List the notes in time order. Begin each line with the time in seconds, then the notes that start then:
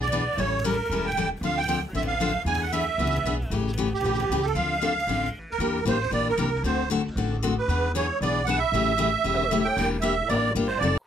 Already playing: B1
0.01 D5
0.12 E3 B3 D4 G#4
0.37 A1 E3 G3 C#4 E4 A4 C#5
0.64 E3 G3 C#4 E4 A4 A#4
0.90 E1 E3 G3 C#4 E4 A4
1.06 G5
1.17 E3 G3 C#4 E4 A4
1.41 D2 D3 F3 C4 D4 A4 F5
1.58 G5
1.68 D3 F3 C4 D4 A4
1.93 A1 D3 F3 C4 D4 A4 E5
2.08 F5
2.20 D3 F3 C4 D4 A4
2.45 E2 E3 B3 D4 G#4 G#5
2.62 F#5
2.72 E3 B3 D4 G#4 E5
2.98 C#2 E3 B3 D4 G#4
3.24 B1 E3 B3 D4 G#4
3.50 A1 C#3 E3 A3 C#4 G4
3.78 C#3 E3 A3 C#4 G4
3.93 G4
4.03 A#1 C#3 E3 A3 C#4 G4
4.29 C#2 C#3 E3 A3 C#4 G4
4.43 A4
4.55 D2 D3 F3 C4 D4 A4 F5
4.82 D3 F3 C4 D4 A4
5.07 A1 D3 F3 C4 D4 A4
5.51 A#4
5.58 E2 E3 A#3 D4 G4
5.85 A1 E3 A#3 D4 G4 C5
6.11 A#1 E3 A#3 D4 G4 D5
6.29 A#4
6.38 C2 E3 A#3 D4 G4
6.63 D2 D3 A3 C4 F#4 A4 C5
6.90 D3 A3 C4 F#4 A4
7.16 A1 D3 A3 C4 F#4 A4
7.43 D3 A3 C4 F#4 A4
7.58 B4
7.68 E2 E3 B3 D4 G#4
7.95 E3 B3 D4 G#4 C#5
8.21 B1 E3 B3 D4 G#4 D5
8.45 E3 B3 F#5
8.49 D4 G#4
8.58 E5
8.72 A1 C#3 E3 A3 C#4 G4
8.98 C#3 E3 A3 C#4 G4
9.24 E1 C#3 E3 A3 C#4 G4
9.51 C#3 E3 A3 C#4 G4
9.64 G5
9.77 E1 E3 A#3 D4 G4
10.01 E3 A#3 D4 G4 E5
10.28 A1 E3 A#3 D4 G4 D5
10.55 G1 E3 A#3 D4 G4
10.67 C5
10.78 F1 D5
10.82 F3 C4 D#4 A4